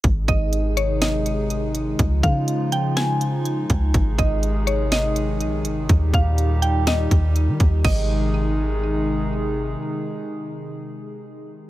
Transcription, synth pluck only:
\new Staff \with { instrumentName = "Synth pluck" } { \time 4/4 \key aes \major \tempo 4 = 123 r8 ees''4 des''8 ees''2 | r8 f''4 g''8 aes''2 | r8 ees''4 des''8 ees''2 | r8 f''4 g''8 ees''4 r4 |
ees''2. r4 | r1 | }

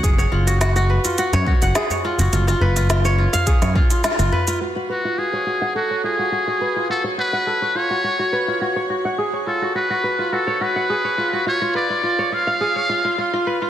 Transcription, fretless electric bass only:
\new Staff \with { instrumentName = "Fretless electric bass" } { \clef bass \time 4/4 \key fis \minor \tempo 4 = 105 fis,,16 r16 fis,,4 r8. fis,16 r16 fis,,16 r8. fis,,16 | fis,,16 r16 fis,,4 r8. fis,16 r8. fis,,16 r8 | r1 | r1 |
r1 | r1 | }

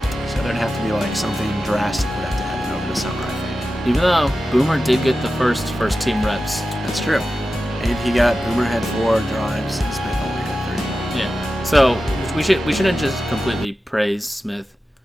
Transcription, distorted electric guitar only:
\new Staff \with { instrumentName = "Distorted electric guitar" } { \clef bass \time 6/8 \key cis \mixolydian \tempo 4. = 61 <cis, gis, cis fis gis cis'>2. | <b,, fis, b, fis cis'>2. | <dis, ais, dis fis ais dis'>2. | <gis, dis gis b dis' gis'>2. |
<cis, gis, cis fis gis cis'>2. | <b,, fis, b, fis cis'>2. | <dis, ais, dis fis ais dis'>2. | }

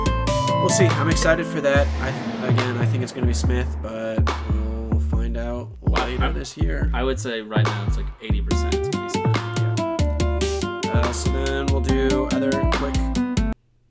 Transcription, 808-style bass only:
\new Staff \with { instrumentName = "808-style bass" } { \clef bass \time 4/4 \key d \dorian \tempo 4 = 142 a,,8. a,16 r8. a,8. g,,8 r4 | d,8. d16 r8. a,8. a,8 r8 d,8 | d,4 r8. d,8. c,4 d,8 | a,,4 a,16. a,,16. a,,8 c,16 a,,8 r8 g,,8 |
a,,8. a,16 r8. a,8. g,,8 r8 a,,8 | d,8. d16 r8. a,8. a,8 r8 d,8 | d,4 r8. d,8. c,4 d,8 | a,,4 a,16. a,,16. a,,8 c,16 a,,8 r8 g,,8 | }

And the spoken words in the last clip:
we'll see. I'm excited for that. I th- again, I think it's going to be Smith, but we'll find out I- later I- this year. I would say right now it's like eighty percent. It's gonna be Smith. Yeah. Uh, so then we'll do other quick